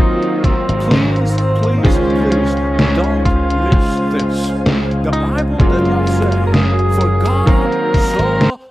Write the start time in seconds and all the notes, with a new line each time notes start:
Already playing: D#3 F#3 A#3 C4 D#4 C5 F5 A#5
0.00 F4
0.23 closed hi-hat
0.44 C4, kick, snare, closed hi-hat
0.69 G#1, closed hi-hat
0.91 snare, closed hi-hat
1.02 C#4
1.12 C4, closed hi-hat
1.21 A#3
1.30 C4
1.38 C4, closed hi-hat
1.63 closed hi-hat
1.78 D#4
1.83 C#2 D#3 G#3 C#4 F4 C5 F5 G#5, kick, closed hi-hat
2.10 closed hi-hat
2.32 closed hi-hat
2.57 closed hi-hat
2.79 snare, closed hi-hat
3.04 closed hi-hat
3.25 F4, kick, closed hi-hat
3.50 closed hi-hat
3.72 C#2, kick, closed hi-hat
3.97 closed hi-hat
4.20 closed hi-hat
4.44 closed hi-hat
4.66 C#2, snare, closed hi-hat
4.91 closed hi-hat
5.12 D#4, closed hi-hat
5.38 closed hi-hat
5.58 F#1 F#3 G#3 A#3 C#4 F4 A#4 F5 G#5, kick, closed hi-hat
5.85 closed hi-hat
6.07 closed hi-hat
6.32 closed hi-hat
6.47 A#4
6.53 G#4, snare, closed hi-hat
6.79 closed hi-hat
7.01 closed hi-hat
7.26 closed hi-hat
7.46 D#3 F#3 A#3 C4 A#4 C5 F5 A#5, kick, closed hi-hat
7.72 closed hi-hat
7.94 kick, snare, closed hi-hat
8.19 G#1, closed hi-hat
8.41 snare, closed hi-hat